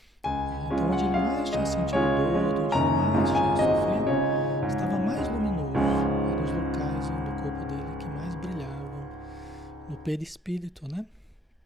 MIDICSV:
0, 0, Header, 1, 2, 480
1, 0, Start_track
1, 0, Key_signature, -5, "major"
1, 0, Tempo, 435414
1, 289, Time_signature, 3, 2, 24, 8
1, 1259, Tempo, 401070
1, 3659, Tempo, 452830
1, 4139, Tempo, 481928
1, 4619, Tempo, 541028
1, 5099, Tempo, 554017
1, 7499, Tempo, 521286
1, 8459, Tempo, 484653
1, 10085, End_track
2, 0, Start_track
2, 0, Title_t, "Grand piano"
2, 0, Program_c, 0, 0
2, 267, Note_on_c, 0, 80, 77
2, 281, Note_on_c, 0, 37, 43
2, 535, Control_c, 0, 64, 127
2, 760, Note_off_c, 0, 37, 0
2, 777, Note_on_c, 0, 56, 45
2, 777, Note_on_c, 0, 61, 50
2, 788, Note_on_c, 0, 65, 52
2, 1016, Note_off_c, 0, 80, 0
2, 1020, Note_on_c, 0, 78, 64
2, 1213, Note_off_c, 0, 56, 0
2, 1213, Note_off_c, 0, 61, 0
2, 1219, Note_off_c, 0, 65, 0
2, 1255, Note_off_c, 0, 78, 0
2, 1256, Note_on_c, 0, 77, 75
2, 1275, Control_c, 0, 64, 0
2, 1278, Note_on_c, 0, 56, 41
2, 1289, Note_on_c, 0, 61, 43
2, 1289, Note_on_c, 0, 65, 44
2, 1694, Note_off_c, 0, 56, 0
2, 1700, Note_off_c, 0, 65, 0
2, 1701, Note_off_c, 0, 61, 0
2, 1719, Note_on_c, 0, 75, 69
2, 1729, Note_off_c, 0, 77, 0
2, 1736, Note_on_c, 0, 37, 56
2, 1967, Control_c, 0, 64, 127
2, 2196, Note_off_c, 0, 37, 0
2, 2200, Note_on_c, 0, 73, 79
2, 2202, Note_off_c, 0, 75, 0
2, 2216, Note_on_c, 0, 56, 59
2, 2220, Note_on_c, 0, 61, 58
2, 2231, Note_on_c, 0, 65, 64
2, 2658, Note_off_c, 0, 56, 0
2, 2659, Note_off_c, 0, 61, 0
2, 2665, Note_off_c, 0, 65, 0
2, 2697, Note_on_c, 0, 56, 54
2, 2703, Note_on_c, 0, 61, 47
2, 2711, Note_on_c, 0, 65, 52
2, 2718, Control_c, 0, 64, 0
2, 2939, Note_off_c, 0, 73, 0
2, 3125, Note_off_c, 0, 56, 0
2, 3129, Note_off_c, 0, 61, 0
2, 3133, Note_off_c, 0, 65, 0
2, 3150, Note_on_c, 0, 82, 98
2, 3169, Note_on_c, 0, 58, 43
2, 3175, Note_on_c, 0, 30, 66
2, 3181, Note_on_c, 0, 61, 48
2, 3187, Note_on_c, 0, 63, 40
2, 3397, Control_c, 0, 64, 127
2, 3609, Note_off_c, 0, 58, 0
2, 3615, Note_off_c, 0, 61, 0
2, 3618, Note_off_c, 0, 63, 0
2, 3645, Note_off_c, 0, 30, 0
2, 3649, Note_on_c, 0, 32, 62
2, 3651, Note_on_c, 0, 56, 53
2, 3660, Note_on_c, 0, 61, 47
2, 3666, Note_on_c, 0, 65, 52
2, 3674, Control_c, 0, 64, 0
2, 3873, Note_on_c, 0, 80, 87
2, 3886, Control_c, 0, 64, 127
2, 3887, Note_off_c, 0, 82, 0
2, 4094, Note_off_c, 0, 56, 0
2, 4098, Note_off_c, 0, 61, 0
2, 4101, Note_off_c, 0, 65, 0
2, 4121, Note_off_c, 0, 32, 0
2, 4127, Note_on_c, 0, 75, 80
2, 4128, Note_off_c, 0, 80, 0
2, 4142, Note_on_c, 0, 32, 56
2, 4143, Note_on_c, 0, 56, 48
2, 4149, Note_on_c, 0, 60, 45
2, 4151, Note_on_c, 0, 66, 45
2, 4155, Control_c, 0, 64, 0
2, 4368, Control_c, 0, 64, 127
2, 4582, Note_off_c, 0, 56, 0
2, 4585, Note_off_c, 0, 60, 0
2, 4586, Note_off_c, 0, 66, 0
2, 4604, Note_on_c, 0, 73, 68
2, 4607, Note_off_c, 0, 32, 0
2, 4614, Note_off_c, 0, 75, 0
2, 4616, Note_on_c, 0, 49, 49
2, 4618, Note_on_c, 0, 61, 39
2, 4618, Note_on_c, 0, 65, 39
2, 4630, Control_c, 0, 64, 0
2, 4811, Control_c, 0, 64, 127
2, 4954, Note_off_c, 0, 49, 0
2, 5003, Note_off_c, 0, 61, 0
2, 5003, Note_off_c, 0, 65, 0
2, 5101, Note_on_c, 0, 44, 56
2, 5439, Note_off_c, 0, 44, 0
2, 5577, Note_off_c, 0, 73, 0
2, 5580, Note_on_c, 0, 37, 51
2, 5601, Control_c, 0, 64, 0
2, 5921, Note_off_c, 0, 37, 0
2, 6072, Note_on_c, 0, 44, 51
2, 6073, Note_on_c, 0, 37, 62
2, 6075, Note_on_c, 0, 53, 55
2, 6076, Note_on_c, 0, 56, 48
2, 6080, Note_on_c, 0, 61, 50
2, 6083, Note_on_c, 0, 65, 45
2, 6256, Control_c, 0, 64, 127
2, 9085, Note_off_c, 0, 37, 0
2, 9085, Note_off_c, 0, 44, 0
2, 9088, Note_off_c, 0, 53, 0
2, 9089, Note_off_c, 0, 56, 0
2, 9093, Note_off_c, 0, 61, 0
2, 9097, Note_off_c, 0, 65, 0
2, 10085, End_track
0, 0, End_of_file